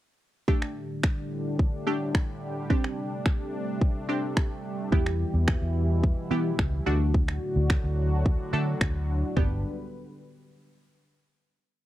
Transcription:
0.48 A2 D3 G3 A3 D4 G4, kick
0.62 finger snap
1.03 finger snap, kick
1.59 kick
1.87 A3 D4 G4
2.15 finger snap, kick
2.70 C3 A3 C4 D4 G4, kick
2.84 finger snap
3.26 finger snap, kick
3.81 kick
4.09 C4 D4 G4
4.37 finger snap, kick
4.92 E2 B2 E3 B3 E4 G4, kick
5.06 finger snap
5.34 E2
5.48 finger snap, kick
5.62 E2
6.04 kick
6.31 E3 B3 E4 G4
6.59 C#2, finger snap, kick
6.86 D2 A2 D3 F#3 A3 D4 F#4
7.14 kick
7.28 finger snap
7.56 D2
7.70 finger snap, kick
7.84 D2
8.26 kick
8.53 D3 A3 D4 A4
8.81 D2, finger snap, kick
9.36 G1 D3 G3 B3 D4 G4 B4, kick, floor tom

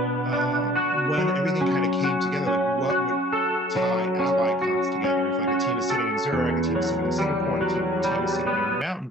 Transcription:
Already playing: B2 B3 D4
0.33 D4
0.76 F#4
1.18 F#3
1.61 C#4
2.04 F#4
2.47 C#4
2.90 F#4
3.33 A4
3.76 F#3
4.19 C#4
4.62 F#4
5.04 C#4
5.48 F#4
5.90 A4
6.33 E2
6.75 F#3
7.18 G3
7.61 F#3
8.04 G3
8.47 B3

